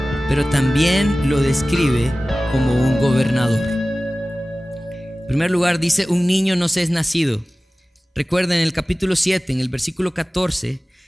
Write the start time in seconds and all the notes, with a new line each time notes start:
Already playing: C#2 C#3 F3 G#3 A4
0.12 D2 D3, kick, floor tom
0.38 D2 D4
0.52 floor tom
0.66 D2 A3
0.92 D2 D3
1.04 floor tom
1.19 D2 A3, kick
1.46 D2 D3, floor tom
1.60 mid tom
1.74 D2 F3, snare
1.88 floor tom
2.02 G#1 A3
2.29 A1 A2 E3 A3 C#4 C#5, kick, floor tom, crash
2.33 E4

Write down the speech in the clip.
pero también lo describe como un gobernador primer lugar dice, un niño nos es nacido. Recuerden en el capítulo 7, en el versículo 14,